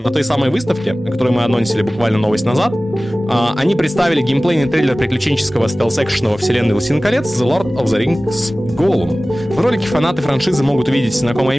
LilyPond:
<<
  \new Staff \with { instrumentName = "Kalimba" } { \time 4/4 \key a \dorian \tempo 4 = 146 <c' c''>8. <b b'>8. <a' a''>8 <b b'>8 <c' c''>8 <c' c''>8 <g' g''>8 | <a' a''>8. <b b'>8. <c' c''>8 <b b'>8 <a' a''>8 <g' g''>8 <a' a''>8 | <b b'>8. <a' a''>8. <g' g''>8 <a' a''>8 <b b'>8 <b b'>8 <fis' fis''>8 | <g' g''>8. <a' a''>8. <b b'>8 <a' a''>8 <g' g''>4 <fis' fis''>8 |
<c' c''>8. <b b'>8. <a' a''>8 <b b'>8 <c' c''>8 <c' c''>8 <g' g''>8 | <a' a''>8. <b b'>8. <c' c''>8 <b b'>8 <a' a''>8 <g' g''>8 <a' a''>8 | <b b'>8. <a' a''>8. <g' g''>8 <a' a''>8 <b b'>8 <b b'>8 <fis' fis''>8 | }
  \new Staff \with { instrumentName = "Tine electric piano" } { \clef bass \time 4/4 \key a \dorian a,8 a,8 e8 g4 a,8 a,8 g8 | a,8 a,8 e8 g4 a,8 a,8 g8 | d8 d8 g8 a4 d8 d8 a8 | g,8 g,8 d8 g4 g,8 g,8 g8 |
a,8 a,8 e8 g4 a,8 a,8 g8 | a,8 a,8 e8 g4 a,8 a,8 g8 | d8 d8 g8 a4 d8 d8 a8 | }
>>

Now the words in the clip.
на той самой выставке, о которой мы анонсили буквально новость назад. А, они представили геймплейный трейлер приключенческого стелс-экшена во вселенной «Властелин колец» The Lord of the Rings Gollum. В ролике фанаты франшизы могут увидеть знакомые